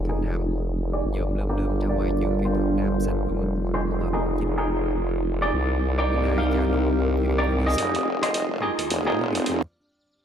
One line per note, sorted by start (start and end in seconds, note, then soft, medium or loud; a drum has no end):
0.00 1.03 F1 medium
0.00 1.03 D#4 medium
0.00 1.03 F4 medium
0.00 1.03 G#4 medium
0.00 impact medium
0.09 0.19 D#4 medium
0.09 0.19 G4 medium
0.09 0.19 G#4 medium
0.09 0.19 A#4 medium
0.93 1.04 D#4 medium
0.93 1.04 G4 medium
0.93 1.04 G#4 medium
0.93 1.04 D5 medium
1.05 3.27 G1 medium
1.05 3.28 G3 medium
1.05 3.28 D4 medium
1.05 3.27 F4 medium
1.05 3.28 A#4 medium
1.50 1.87 D4 medium
1.50 1.87 F4 medium
1.50 1.87 G4 medium
1.50 1.87 A#4 medium
1.89 2.43 D4 medium
1.89 2.43 F4 medium
1.89 2.43 G4 medium
1.89 2.43 D5 medium
2.45 3.28 D4 medium
2.45 3.28 F4 medium
2.45 3.28 G4 medium
2.45 3.28 C5 medium
3.30 5.52 F1 medium
3.30 5.52 D#4 medium
3.30 5.52 F4 medium
3.30 5.52 G#4 medium
3.74 3.80 D#4 medium
3.74 3.80 G4 medium
3.74 3.81 G#4 medium
3.74 3.81 C5 loud
4.13 4.23 D#4 medium
4.13 4.23 G4 medium
4.13 4.23 G#4 medium
4.13 4.23 A#4 medium
4.58 4.68 D#4 medium
4.58 4.68 G4 medium
4.58 4.68 G#4 medium
4.58 4.68 A#4 medium
5.42 5.52 D#4 medium
5.42 5.52 G4 medium
5.42 5.52 G#4 medium
5.42 5.52 D5 medium
5.54 7.76 C2 medium
5.54 7.76 C4 medium
5.54 7.76 D#4 medium
5.54 7.76 G4 medium
5.54 7.76 A#4 medium
5.98 6.35 D#4 medium
5.98 6.35 G4 medium
5.98 6.35 A#4 medium
5.98 6.35 D5 medium
6.38 6.91 D#4 medium
6.38 6.91 G4 medium
6.38 6.91 A#4 medium
6.38 6.92 F5 medium
7.38 7.49 D#4 medium
7.38 7.49 G4 medium
7.38 7.49 A#4 medium
7.38 7.49 D5 medium
7.67 8.06 D#4 medium
7.67 8.06 G4 medium
7.67 8.06 G#4 medium
7.67 8.06 D#5 medium
7.78 8.60 F1 medium
7.78 9.63 D#4 medium
7.78 9.63 F4 medium
7.78 9.63 G#4 medium
7.78 closed hi-hat medium
7.78 riser medium
7.95 closed hi-hat soft
8.23 8.29 D#4 medium
8.23 8.29 G4 medium
8.23 8.29 G#4 medium
8.23 8.29 C5 loud
8.23 8.30 D#5 medium
8.23 closed hi-hat medium
8.34 8.45 D#5 medium
8.34 closed hi-hat medium
8.62 8.71 D#4 medium
8.62 8.71 G4 medium
8.62 8.71 G#4 medium
8.62 8.71 A#4 medium
8.79 closed hi-hat medium
8.90 9.45 F1 loud
8.90 closed hi-hat medium
9.07 9.17 D#4 medium
9.07 9.17 G4 medium
9.07 9.17 G#4 medium
9.07 9.17 A#4 medium
9.35 closed hi-hat medium
9.46 9.63 F1 loud
9.46 closed hi-hat medium